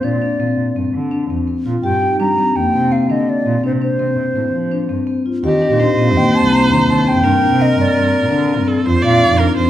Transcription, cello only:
0.04 0.18 A#2 medium
0.40 0.47 A#2 medium
0.58 0.65 A#2 medium
0.76 0.83 G2 medium
0.94 1.23 D3 medium
1.30 1.44 F2 medium
1.66 1.80 A#2 medium
1.84 1.98 G2 medium
2.20 2.27 G3 medium
2.38 2.45 G3 medium
2.55 2.63 F2 medium
2.74 3.03 C3 medium
3.09 3.24 D3 medium
3.46 3.60 A#2 medium
3.64 3.78 C3 medium
4.00 4.07 C3 medium
4.17 4.25 C3 medium
4.36 4.43 A2 medium
4.53 4.82 F3 medium
4.90 4.97 G2 medium
5.43 5.58 D#2 medium
5.70 5.92 A#2 medium
5.97 6.17 A#2 medium
6.16 6.30 D#2 medium
6.43 6.57 C2 medium
6.70 6.84 D#2 medium
6.87 7.02 D#2 medium
7.15 7.22 F2 medium
7.24 7.38 G2 medium
7.50 7.72 C3 medium
7.77 7.92 G2 medium
7.96 8.17 G2 medium
8.23 8.30 A#2 medium
8.32 8.61 D3 medium
8.59 8.73 G2 medium
8.86 9.00 F2 medium
9.04 9.18 A#2 medium
9.31 9.52 F2 medium
9.58 9.70 F2 medium

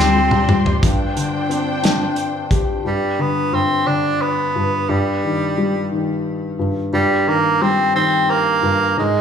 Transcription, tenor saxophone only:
0.00 0.59 C4 medium
2.87 3.22 G3 medium
3.21 3.56 B3 medium
3.54 3.89 C4 medium
3.87 4.23 D4 medium
4.22 4.91 B3 medium
4.89 5.91 G3 medium
6.94 7.30 G3 medium
7.28 7.64 A#3 medium
7.62 7.95 C4 medium
7.96 8.32 C4 medium
8.30 8.98 A#3 medium
8.99 9.21 G#3 medium

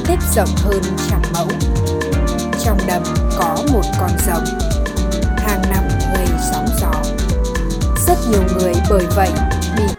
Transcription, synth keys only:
0.05 0.69 D#3 loud
0.05 0.69 G3 loud
0.05 0.69 A#3 loud
0.05 0.70 D4 loud
0.05 0.70 F4 loud
0.82 0.95 D#3 medium
0.82 0.95 G3 medium
0.82 0.95 A#3 medium
0.82 0.96 D4 medium
0.82 0.96 G4 medium
0.97 1.80 D#3 medium
0.97 1.80 G3 medium
0.97 1.80 A#3 medium
0.97 1.80 D4 medium
0.97 1.81 F4 loud
2.12 2.85 D#3 loud
2.12 2.86 G3 medium
2.12 2.86 A#3 medium
2.12 2.86 D4 medium
2.12 2.86 F4 loud
3.04 3.35 D#3 medium
3.04 3.35 G3 medium
3.04 3.35 A#3 medium
3.04 3.36 D4 medium
3.04 3.36 F4 medium
3.41 3.84 D#3 medium
3.41 3.85 G3 medium
3.41 3.85 A#3 medium
3.41 3.85 D4 medium
3.41 3.86 G4 medium
3.93 4.15 D#3 medium
3.93 4.15 G3 medium
3.93 4.15 A#3 medium
3.93 4.15 D4 medium
3.93 4.16 F4 medium
4.19 4.83 A3 medium
4.19 4.83 B3 medium
4.19 4.83 D4 medium
4.19 4.83 F#4 loud
4.19 4.84 G4 loud
4.96 5.08 F#3 medium
4.96 5.09 A3 medium
4.96 5.09 B3 medium
4.96 5.09 D4 medium
4.96 5.10 F#4 medium
5.11 5.93 F#3 medium
5.11 5.94 A3 medium
5.11 5.94 B3 medium
5.11 5.94 D4 medium
5.11 5.95 E4 medium
6.25 6.99 F#3 loud
6.25 6.99 A3 medium
6.25 7.00 B3 medium
6.25 7.00 D4 medium
6.25 7.00 E4 loud
7.18 7.49 A3 medium
7.18 7.49 B3 medium
7.18 7.49 D4 medium
7.18 7.49 F#4 medium
7.18 7.50 G4 medium
7.55 7.98 F#3 medium
7.55 7.99 A3 medium
7.55 7.99 B3 medium
7.55 7.99 D4 medium
7.55 7.99 E4 medium
8.07 8.28 F#3 medium
8.07 8.29 A3 medium
8.07 8.29 B3 medium
8.07 8.29 D4 medium
8.07 8.29 E4 medium
8.32 8.96 F3 loud
8.32 8.97 A#3 medium
8.32 8.97 D#4 medium
8.32 8.97 F4 medium
8.32 8.41 F#4 medium
8.41 9.01 G4 loud
9.10 9.22 F3 medium
9.10 9.23 A#3 medium
9.10 9.23 D4 medium
9.10 9.23 D#4 medium
9.10 9.23 G4 medium
9.25 9.95 F3 medium
9.25 9.95 A#3 medium
9.25 9.95 D4 medium
9.25 9.95 D#4 medium
9.25 9.32 F#4 medium
9.33 9.95 G4 medium

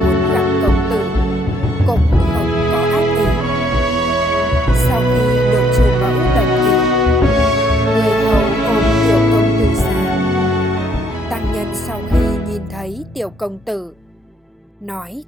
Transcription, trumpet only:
0.00 1.44 F#4 medium
2.12 3.42 G#4 medium
3.41 4.70 C#5 loud
4.68 5.94 B4 medium
5.94 7.19 F#4 loud
7.22 7.85 C#5 loud
7.86 8.50 A4 medium
8.49 9.50 E4 loud
9.79 10.79 F#4 medium
10.78 11.12 D#4 medium
11.11 12.09 E4 soft
12.10 12.40 E4 soft

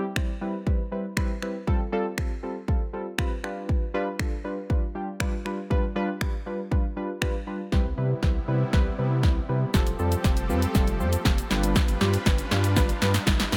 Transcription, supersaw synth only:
7.72 9.72 C3 medium
7.72 9.72 G3 medium
7.72 9.72 B3 medium
7.72 9.72 E4 medium
9.74 11.49 F3 medium
9.74 11.49 C4 medium
9.74 11.49 G4 medium
9.74 11.49 A4 medium
11.50 13.57 G3 medium
11.50 13.57 D4 medium
11.50 13.57 F4 medium
11.50 13.57 B4 medium

